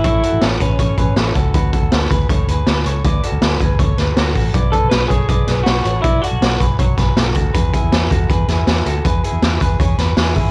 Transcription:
<<
  \new Staff \with { instrumentName = "Clean electric guitar" } { \time 4/4 \key d \lydian \tempo 4 = 160 <a' cis''>8 <fis' a'>4 <gis' b'>8 <a' cis''>8 <gis' b'>8 <e' a'>8 <fis' a'>8 | <fis' b'>8 <fis' a'>4 <gis' b'>8 <a' cis''>8 <gis' b'>4 <a' cis''>8 | <b' d''>8 <fis' a'>4 <gis' b'>8 <a' cis''>8 <gis' b'>8 <fis' a'>8 <fis' a'>8 | <b' d''>8 <gis' b'>4 <a' cis''>8 <b' d''>8 <gis' b'>4 <a' cis''>8 |
<b' d''>8 <fis' a'>4 <gis' b'>8 <fis' cis''>8 <gis' b'>8 <fis' a'>8 <fis' a'>8 | <gis' b'>8 <e' gis'>4 <fis' a'>8 <gis' b'>8 <e' gis'>4 <fis' a'>8 | <gis' b'>8 <e' gis'>4 <gis' b'>8 <gis' cis''>8 <gis' b'>8 <e' gis'>8 <e' gis'>8 | }
  \new Staff \with { instrumentName = "Clean electric guitar" } { \time 4/4 \key d \lydian e'4 cis'8 cis'2 r8 | r1 | r1 | r8 a'8 b'8 gis'4. fis'4 |
e'8 fis'4 r2 r8 | r1 | r1 | }
  \new Staff \with { instrumentName = "Fingered electric bass" } { \clef bass \time 4/4 \key d \lydian a,,8 r16 a,,16 a,,8 a,,8 a,,8 a,,8 a,,8 cis,8 | d,8 r16 d,16 d,8 d,8 d,8 d,8 d,8 cis,8 | d,8 r16 d,16 d,8 d,8 d,8 d,8 d,8 a,,8 | b,,8 r16 b,,16 b,,8 b,,8 b,,8 b,,8 b,,8 a,,8 |
b,,8 r16 b,,16 b,,8 b,,8 b,,8 b,,8 b,,8 d,8 | e,8 r16 e,16 e,8 e,8 e,8 e,8 e,8 d,8 | e,8 r16 e,16 e,8 e,8 e,8 e,8 e,8 gis,,8 | }
  \new DrumStaff \with { instrumentName = "Drums" } \drummode { \time 4/4 <hh bd>8 hh8 <hh sn>8 <hh bd>8 <hh bd>8 <hh bd>8 <hh sn>8 <hh bd>8 | <hh bd>8 <hh bd>8 <hh sn>8 <hh bd>8 <hh bd>8 hh8 <hh sn>8 hh8 | <hh bd>8 hh8 <hh sn>8 <hh bd>8 <hh bd>8 <hh sn>8 <hh sn>8 <hho bd>8 | <hh bd>8 <hh bd>8 <hh sn>8 <hh bd>8 <hh bd>8 <hh sn>8 <hh sn>8 hh8 |
<hh bd>8 hh8 <hh sn>8 <hh bd>8 <hh bd>8 <hh bd sn>8 <hh sn>8 <hh bd>8 | <hh bd>8 <hh bd>8 <hh sn>8 <hh bd>8 <hh bd>8 <hh sn>8 <hh sn>8 hh8 | <hh bd>8 hh8 <hh sn>8 <hh bd>8 <hh bd>8 <hh sn>8 <hh sn>8 <hho bd>8 | }
>>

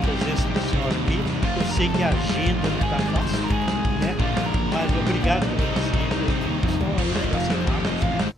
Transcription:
<<
  \new Staff \with { instrumentName = "Lead electric guitar" } { \time 4/4 \key f \dorian \tempo 4 = 173 <g' g''>2 r2 | <f' f''>8. <bes' bes''>16 <a' a''>8. <g' g''>16 <f' f''>2 | <aes' aes''>8. <d'' d'''>16 <c'' c'''>8. <bes' bes''>16 <aes' aes''>2 | <f' f''>8. <bes' bes''>8. <g' g''>4. <f' f''>8 <ees' ees''>8~ |
<ees' ees''>2.~ <ees' ees''>8 r8 | r8 ees''8 f''8 c''8 g'8 ees''8 f''8 c''8 | }
  \new Staff \with { instrumentName = "Overdriven electric guitar" } { \time 4/4 \key f \dorian <c g c' ees'>4. <c g c' ees'>2~ <c g c' ees'>8 | <f a c' f'>4. <f a c' f'>2 <aes, ees aes c' ees'>8~ | <aes, ees aes c' ees'>4 <aes, ees aes c' ees'>2~ <aes, ees aes c' ees'>8 r8 | <bes, d f bes d'>4. <bes, d f bes d'>2~ <bes, d f bes d'>8 |
<c g c' ees'>4. <c g c' ees'>2~ <c g c' ees'>8 | <f a c' f'>4. <f a c' f'>2 <aes, ees aes c' ees'>8 | }
  \new Staff \with { instrumentName = "Distorted electric guitar" } { \clef bass \time 4/4 \key f \dorian <c g c'>2 <c g c'>2 | <f, c f>2 <f, c f>4. <aes, ees aes>8~ | <aes, ees aes>4. <aes, ees aes>2 r8 | <bes, f bes>2 <bes, f bes>2 |
<c g c'>2 <c g c'>2 | <f, c f>2 <f, c f>4. <aes, ees aes>8 | }
  \new Staff \with { instrumentName = "Distorted electric guitar" } { \clef bass \time 4/4 \key f \dorian <c g c'>1 | <f, c f>2.~ <f, c f>8 <aes, ees aes>8~ | <aes, ees aes>2.~ <aes, ees aes>8 r8 | <bes, f bes>1 |
<c g c'>1 | <f, c f>2.~ <f, c f>8 <aes, ees aes>8 | }
  \new Staff \with { instrumentName = "Picked electric bass" } { \clef bass \time 4/4 \key f \dorian c,8 c,8 bes,,8 c,8 c8 ees,8 f,8 e,8 | f,,8 f,,8 f,,8 f,,8 ees,8 f,,8 bes,,8 aes,,8 | aes,,8 aes,,8 f,,8 aes,,8 aes,8 c,8 c,8 aes,,8 | bes,,8 bes,,8 bes,,8 bes,,8 aes,8 bes,,8 ees,8 b,,8 |
c,8 c,8 bes,,8 c,8 c8 ees,8 f,8 ees,8 | f,,8 f,,8 f,,8 f,,8 ees,8 f,,8 a,,8 aes,,8 | }
  \new DrumStaff \with { instrumentName = "Drums" } \drummode { \time 4/4 <bd cymr>8 sn8 <bd cymr>8 sn8 <bd cymr>8 sn8 <bd sn>8 sn8 | <cymc bd>8 sn8 <bd cymr>8 sn8 <bd cymr>8 sn8 <bd cymr>8 sn8 | <bd cymr>8 sn8 <bd cymr>8 sn8 <bd cymr>8 sn8 <bd cymr>8 sn8 | <bd cymr>8 sn8 <bd cymr>8 sn8 <bd cymr>8 sn8 <bd cymr>8 sn8 |
<bd cymr>8 sn8 <bd cymr>8 sn8 <bd sn>4 <bd toml>8 tomfh8 | <cymc bd>8 sn16 bd16 <cymc bd>8 sn8 <cymc bd>8 sn8 <cymc bd>8 sn8 | }
>>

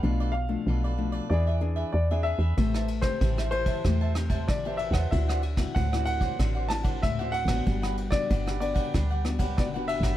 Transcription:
<<
  \new Staff \with { instrumentName = "Grand piano" } { \time 4/4 \key d \mixolydian \tempo 4 = 94 f''8 f''4. d''4 d''8 e''8~ | e''8. c''8. c''4. d''8 e''16 fis''16 | e''4 fis''8 fis''4 a''8 e''8 fis''8~ | fis''8. d''8. d''4. d''8 e''8 | }
  \new Staff \with { instrumentName = "Cavaquinho" } { \time 4/4 \key d \mixolydian <f' a' b' d''>16 <a' b' d''>16 r8 <f' a' b' d''>16 <a' b' d''>8 <a' b' d''>16 <d' gis' b' e''>16 <gis' b' e''>16 r16 <gis' b' e''>8 <gis' b' e''>16 <d' gis' b' e''>16 <gis' b' e''>16 | <g' c'' e'' a''>16 <c'' e'' a''>16 r8 <g' c'' e'' a''>16 <c'' e'' a''>8 <c'' e'' a''>16 <g' c'' e'' a''>16 <c'' e'' a''>16 r16 <c'' e'' a''>8 <c'' e'' a''>16 <g' c'' e'' a''>16 <c'' e'' a''>16 | <d' c'' d'' fis''>16 <c'' d'' fis''>16 r8 <d' c'' d'' fis''>16 <c'' d'' fis''>8 <c'' d'' fis''>16 <d' c'' d'' fis''>16 <c'' d'' fis''>16 r16 <c'' d'' fis''>8 <c'' d'' fis''>16 <d' c'' d'' fis''>16 <c'' d'' fis''>16 | <d' g' b' fis''>16 <g' b' fis''>16 r8 <d' g' b' fis''>16 <g' b' fis''>8 <g' b' fis''>16 <d' g' b' fis''>16 <g' b' fis''>16 r16 <g' b' fis''>8 <g' b' fis''>16 <d' g' b' fis''>16 <g' b' fis''>16 | }
  \new Staff \with { instrumentName = "Nylon-string guitar" } { \time 4/4 \key d \mixolydian << { <f a d'>8 r16 <f a d'>8. <f a d'>8 <c' d' gis'>16 r16 <c' d' gis'>8 r16 <c' d' gis'>8. | <c' g' b'>8 r16 <c' g'>8. <c' g'>4 <c' g'>8. <c' g' b'>8. | <c' e' fis'>8 r16 <c' e' fis'>8 <c' e' fis'>8. <c' e' fis'>8 <c' e' fis'>8 r16 <c' e' fis'>8 <b d' fis'>16~ | <b d' fis'>8. <b d' fis'>8. <b d' fis'>8. r16 <b d' fis'>16 r16 <b d' fis'>16 <b d' fis'>8. | } \\ { b,4 b,4 e4 r4 | a4 e4 a4 e4 | d4 a,4 d4 a,4 | g4 d4 g4 d4 | } >> }
  \new Staff \with { instrumentName = "FM bass" } { \clef bass \time 4/4 \key d \mixolydian b,,4 b,,4 e,4 e,8. e,16 | a,,4 a,,4 e,4 a,,8. e,16 | d,4 d,4 a,,4 d,8. a,,16 | g,,4 g,,4 d,4 g,,8. g,,16 | }
  \new DrumStaff \with { instrumentName = "Drums" } \drummode { \time 4/4 r4 r4 r4 r4 | <bd cymr>16 ss16 cymr16 <bd cymr ss>16 <bd cymr>16 ss16 cymr16 <bd cymr>16 <bd cymr ss>8 <cymr ss>16 <bd cymr>16 <bd cymr ss>8 cymr16 <bd cymr ss>16 | <bd cymr>16 ss16 cymr16 <bd cymr ss>16 <bd cymr>16 ss16 cymr16 <bd cymr>16 <bd cymr ss>8 <cymr ss>16 <bd cymr>16 <bd cymr ss>8 cymr16 <bd cymr ss>16 | <bd cymr>16 ss16 cymr16 <bd cymr ss>16 <bd cymr>16 ss16 cymr16 <bd cymr>16 <bd cymr ss>8 <cymr ss>16 <bd cymr>16 <bd cymr ss>8 cymr16 <bd cymr ss>16 | }
>>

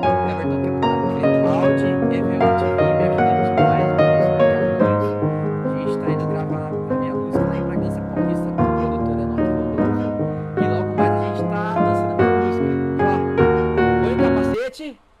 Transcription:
<<
  \new Staff \with { instrumentName = "Upright piano" } { \time 6/8 \key ees \dorian \tempo 4. = 50 << { aes''4 bes''8 ees''8 des''4 | f''8 ees''8 ges''8 f''8 ees''8 des''8 | c''2 r8 c'8 | des'4 ees'8 f'4 ees'8 |
ees'4 ges'8 aes'4 f'8 | ges'4 aes'8 bes'8 ges'8 des'8 | } \\ { des''4. r4. | bes'4. r4. | ees'2 r4 | f4. bes4. |
ces'4. f'4. | bes4. ges'4. | } >> }
  \new Staff \with { instrumentName = "Upright piano" } { \clef bass \time 6/8 \key ees \dorian ges,16 ges16 des16 ges16 bes16 ges16 des16 ges16 des16 ges16 bes16 ges16 | ges,16 ges16 ees16 ges16 bes16 ges16 ees16 ges16 ees16 ges16 bes16 ges16 | aes,16 aes16 ees16 aes16 c'16 aes16 ees16 aes16 ees16 aes8 aes16 | des,8 aes,8 f8 ees,8 bes,8 ges8 |
aes,8 ees8 aes,8 aes,8 f8 aes,8 | ges,8 des8 ges,8 ees,8 bes,8 ges8 | }
>>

